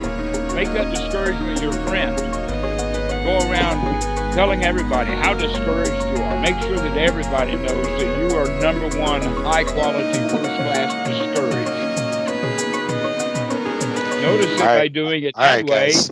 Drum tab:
SH |x-xxx-xxx-xxx-xx|x-xxx-xxx-xxx-xx|x-xxx-xxx-xxx-xx|x-xxx-xxx-xxx-xx|
T2 |----------------|----------------|----------------|----------------|

SH |x-xxx-xxx-xxx-xx|x-xxx-xxx-xxx-xx|
T2 |--o--o--o--o--o-|-o--o--o--o--o--|